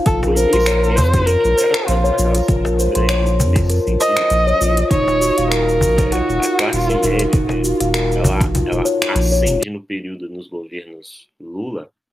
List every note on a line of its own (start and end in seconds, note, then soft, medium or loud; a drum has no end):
0.06 0.45 A#1 loud
0.06 0.20 A4 loud
0.06 kick loud
0.06 closed hi-hat soft
0.06 shaker soft
0.23 0.35 A#4 medium
0.23 cajon slap medium
0.23 shaker soft
0.36 0.97 A#4 loud
0.36 0.51 C5 medium
0.36 shaker medium
0.53 0.98 A#1 medium
0.53 0.66 C6 medium
0.53 closed hi-hat medium
0.53 shaker soft
0.66 1.12 C#5 medium
0.66 finger snap medium
0.66 closed hi-hat soft
0.66 shaker soft
0.84 shaker soft
0.96 1.36 F2 medium
0.96 1.27 C5 loud
0.96 cajon bass medium
0.96 shaker medium
1.13 1.27 F4 medium
1.13 kick loud
1.13 cajon slap medium
1.13 closed hi-hat medium
1.13 shaker soft
1.26 1.88 A#4 loud
1.26 1.43 A#4 medium
1.26 closed hi-hat soft
1.26 shaker soft
1.44 1.54 A#1 medium
1.44 shaker soft
1.57 2.03 C5 medium
1.57 shaker medium
1.74 finger snap medium
1.74 closed hi-hat medium
1.74 shaker soft
1.87 2.11 A#1 medium
1.87 2.34 F4 medium
1.87 closed hi-hat soft
1.87 shaker soft
2.04 2.17 C#5 loud
2.04 shaker soft
2.18 2.41 A#1 loud
2.18 2.34 F4 medium
2.18 cajon slap soft
2.18 shaker medium
2.35 closed hi-hat medium
2.35 shaker soft
2.48 2.88 A#1 loud
2.48 2.64 F4 loud
2.48 kick loud
2.48 closed hi-hat soft
2.48 shaker soft
2.65 2.77 A#4 medium
2.65 cajon slap medium
2.65 shaker soft
2.79 2.94 C5 medium
2.79 shaker medium
2.95 3.41 A#1 medium
2.95 3.08 C6 medium
2.95 closed hi-hat medium
2.95 shaker soft
3.09 3.54 C#5 medium
3.09 finger snap medium
3.09 closed hi-hat soft
3.09 shaker soft
3.26 shaker soft
3.40 3.79 F2 medium
3.40 cajon bass medium
3.40 shaker medium
3.56 3.69 F4 medium
3.56 kick loud
3.56 cajon slap medium
3.56 closed hi-hat medium
3.56 shaker soft
3.70 3.85 A#4 medium
3.70 closed hi-hat soft
3.70 shaker soft
3.87 3.96 A#1 medium
3.87 shaker soft
4.00 4.45 C5 medium
4.00 4.87 D#5 loud
4.00 shaker medium
4.17 finger snap medium
4.17 closed hi-hat medium
4.17 shaker soft
4.30 4.53 A#1 medium
4.30 closed hi-hat soft
4.30 shaker soft
4.47 4.59 C#5 loud
4.47 shaker soft
4.61 4.83 A#1 loud
4.61 4.77 F4 medium
4.61 shaker medium
4.77 cajon slap soft
4.77 closed hi-hat medium
4.77 shaker soft
4.91 5.30 D#1 loud
4.91 5.07 D#4 loud
4.91 5.48 C#5 loud
4.91 kick loud
4.91 closed hi-hat soft
4.91 shaker soft
5.07 5.20 F4 medium
5.07 cajon slap medium
5.07 shaker soft
5.21 5.36 F#4 medium
5.21 shaker medium
5.38 5.83 D#1 medium
5.38 5.51 F5 medium
5.38 closed hi-hat medium
5.38 shaker soft
5.51 6.13 A#4 loud
5.51 5.97 A#4 medium
5.51 finger snap medium
5.51 closed hi-hat soft
5.51 shaker soft
5.69 shaker soft
5.81 6.21 A#1 medium
5.81 cajon bass medium
5.81 shaker medium
5.98 6.11 D#4 medium
5.98 kick loud
5.98 cajon slap medium
5.98 closed hi-hat medium
5.98 shaker soft
6.12 6.28 F4 medium
6.12 6.72 F#4 loud
6.12 closed hi-hat soft
6.12 shaker soft
6.28 6.38 D#1 medium
6.28 shaker soft
6.42 6.87 F#4 medium
6.42 shaker medium
6.59 finger snap medium
6.59 closed hi-hat medium
6.59 shaker soft
6.73 6.95 D#1 medium
6.73 7.16 F4 medium
6.73 closed hi-hat soft
6.73 shaker soft
6.89 7.02 A#4 loud
6.89 shaker soft
7.02 7.26 D#1 loud
7.02 7.19 D#4 medium
7.02 cajon slap soft
7.02 shaker medium
7.19 closed hi-hat medium
7.19 shaker soft
7.33 7.73 D#1 loud
7.33 kick loud
7.33 closed hi-hat soft
7.33 shaker soft
7.49 7.63 F4 medium
7.49 cajon slap medium
7.49 shaker soft
7.64 7.79 F#4 medium
7.64 shaker medium
7.80 8.25 D#1 medium
7.80 7.93 F5 medium
7.80 closed hi-hat medium
7.80 shaker soft
7.94 8.39 A#4 medium
7.94 finger snap medium
7.94 closed hi-hat medium
7.94 shaker soft
8.12 shaker soft
8.24 8.63 A#1 medium
8.24 cajon bass medium
8.24 shaker medium
8.40 8.54 D#4 medium
8.40 kick loud
8.40 cajon slap medium
8.40 closed hi-hat medium
8.40 shaker soft
8.54 8.70 F4 medium
8.54 cajon bass medium
8.54 closed hi-hat soft
8.54 shaker soft
8.71 8.81 D#1 medium
8.71 shaker soft
8.85 9.01 C#5 loud
8.85 shaker medium
9.02 finger snap medium
9.02 closed hi-hat medium
9.02 shaker soft
9.15 9.47 A#1 loud
9.15 closed hi-hat soft
9.15 shaker soft
9.32 9.45 C#5 loud
9.32 shaker soft
9.45 9.57 D#1 loud
9.45 9.60 F4 medium
9.45 shaker medium